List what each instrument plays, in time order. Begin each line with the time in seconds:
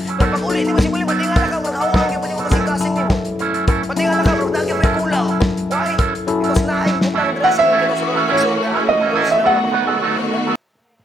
Already playing: tine electric piano F#3 C#4 E4 F4 F#4 A4
0.07 clean electric guitar F#3 C#4 E4 A4, closed hi-hat
0.20 tine electric piano F#3 B3 D#4 A4, clean electric guitar F#3 B3 D#4 A4, kick, closed hi-hat, cowbell
0.36 muted clean electric guitar stroke, snare, closed hi-hat
0.48 tine electric piano F#3 B3 D#4 A4, muted clean electric guitar stroke, closed hi-hat
0.64 clean electric guitar F#3 B3 D#4 A4, closed hi-hat
0.78 kick, snare, cowbell
0.94 muted clean electric guitar stroke, closed hi-hat
1.07 clean electric guitar F#3 B3 D#4 A4, closed hi-hat
1.22 clean electric guitar F#3 B3 D#4 A4, closed hi-hat
1.35 clean electric guitar F#3 B3 D#4 A4, kick, closed hi-hat, cowbell
1.51 muted clean electric guitar stroke, closed hi-hat
1.64 tine electric piano F#5 A5, muted clean electric guitar stroke, closed hi-hat
1.79 clean electric guitar F#3 B3 D#4 A4, tine electric piano D#5 F#5, closed hi-hat
1.93 clean electric guitar F#3 B3 D#4 A4, tine electric piano B4 D#5, kick, snare, cowbell
2.08 tine electric piano A4 C#5, muted clean electric guitar stroke, closed hi-hat
2.22 tine electric piano G#4 B4, muted clean electric guitar stroke, open hi-hat
2.38 clean electric guitar F#3 B3 D#4 A4, tine electric piano B4 D#5, closed hi-hat
2.50 tine electric piano F#3 C#4 E4 A4, clean electric guitar A3 C#4 E4 A4, kick, closed hi-hat, cowbell
2.67 muted clean electric guitar stroke, closed hi-hat
2.79 tine electric piano F#3 C#4 E4 A4, muted clean electric guitar stroke, closed hi-hat
2.96 clean electric guitar A3 C#4 E4 A4, closed hi-hat
3.10 kick, snare, cowbell
3.25 muted clean electric guitar stroke, closed hi-hat
3.39 clean electric guitar A3 C#4 E4 A4, closed hi-hat
3.54 clean electric guitar A3 C#4 E4 A4, closed hi-hat
3.68 clean electric guitar A3 C#4 E4 A4, kick, closed hi-hat, cowbell
3.83 muted clean electric guitar stroke, closed hi-hat
3.96 tine electric piano F#3 C#4 E4 G#4, muted clean electric guitar stroke, closed hi-hat
4.04 tine electric piano A4
4.12 clean electric guitar A3 C#4 E4 A4, closed hi-hat
4.26 clean electric guitar A3 C#4 E4 A4, tine electric piano E4 G#4, kick, snare, cowbell
4.41 tine electric piano F#4 A4, muted clean electric guitar stroke, closed hi-hat
4.54 tine electric piano G#4 B4, muted clean electric guitar stroke, open hi-hat
4.69 clean electric guitar A3 C#4 E4 A4, tine electric piano A4 C#5, closed hi-hat
4.82 tine electric piano F#3 C#4 E4 A4, clean electric guitar F#3 C#4 E4 A4, kick, closed hi-hat, cowbell
4.99 muted clean electric guitar stroke, closed hi-hat
5.11 tine electric piano F#3 C#4 E4 A4, muted clean electric guitar stroke, closed hi-hat
5.28 clean electric guitar F#3 C#4 E4 A4, closed hi-hat
5.40 muted clean electric guitar stroke, kick, snare, cowbell
5.57 muted clean electric guitar stroke, closed hi-hat
5.70 clean electric guitar F#3 C#4 E4 A4, closed hi-hat
5.85 clean electric guitar F#3 C#4 E4 A4, closed hi-hat
5.98 clean electric guitar F#3 C#4 E4 A4, kick, closed hi-hat, cowbell
6.14 muted clean electric guitar stroke, closed hi-hat
6.27 tine electric piano F#3 C#4 E4 A4, muted clean electric guitar stroke, closed hi-hat
6.42 clean electric guitar F#3 C#4 E4 A4, closed hi-hat
6.56 kick, snare, cowbell
6.71 clean electric guitar F#3 C#4 E4 A4
6.84 clean electric guitar F#3 C#4 E4 A4, snare
7.01 snare
7.14 string section E3 A3 C#4 F#4, clean electric guitar A3 C#4 E4 A4
7.42 clean electric guitar A3 C#4 E4 B4, grand piano F#5
7.58 clean electric guitar A3 C#4 E4 A4, grand piano E5
7.71 clean electric guitar A3 C#4 E4 A4
7.87 muted clean electric guitar stroke
8.00 muted clean electric guitar stroke
8.15 clean electric guitar A3 C#4 E4 A4
8.28 clean electric guitar A3 C#4 E4 A4, grand piano C#5
8.44 muted clean electric guitar stroke
8.57 muted clean electric guitar stroke
8.72 clean electric guitar A3 C#4 E4 A4
8.85 grand piano D#5, muted clean electric guitar stroke
9.00 clean electric guitar A3 C#4 E4 A4
9.14 clean electric guitar A3 C#4 E4 A4
9.30 grand piano E5, muted clean electric guitar stroke
9.44 string section D#3 B3 F#4, clean electric guitar F#3 B3 D#4 A4, grand piano F#5
9.72 clean electric guitar F#3 B3 D#4 B4
9.87 clean electric guitar F#3 B3 D#4 A4
10.01 clean electric guitar F#3 B3 D#4 A4
10.17 muted clean electric guitar stroke
10.31 muted clean electric guitar stroke
10.46 clean electric guitar F#3 B3 D#4 A4